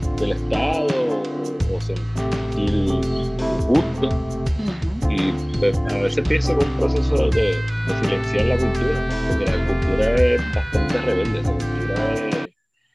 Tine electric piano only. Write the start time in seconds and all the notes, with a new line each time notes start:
0.02 D3 C4 F4
0.52 D3 C4 E4
1.08 D3 C4 F4
2.15 C3 A3 G4
2.87 C3 A3 G4
3.38 C3 A3 E4
3.94 C3 A3 G4
5.02 D3 C4 F4
5.73 D3 C4 F4
6.44 D3 C4 G4
6.80 D3 C4 E4
7.87 C3 A3 G4
8.59 C3 A3 G4
9.09 C3 A3 E4
9.66 C3 A3 G4
10.72 D3 C4 F4
11.43 D3 C4 F4
11.95 D3 C4 E4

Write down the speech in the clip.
del Estado o, sentir injusto. Y pues, a veces pienso que es un proceso de, de, silenciar la cultura, porque la cultura es bastante rebelde, la cultura es,